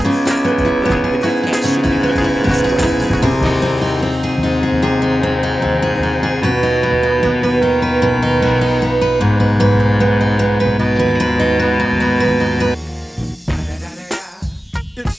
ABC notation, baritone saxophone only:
X:1
M:4/4
L:1/8
Q:1/4=75
K:G#phr
V:1 name="Baritone saxophone" clef=bass
C,,3 G,,4- G,, | ^B,,,2 z G,,4- G,, | B,,3 D,3 z G,,- | G,,3 B,,4- B,, |]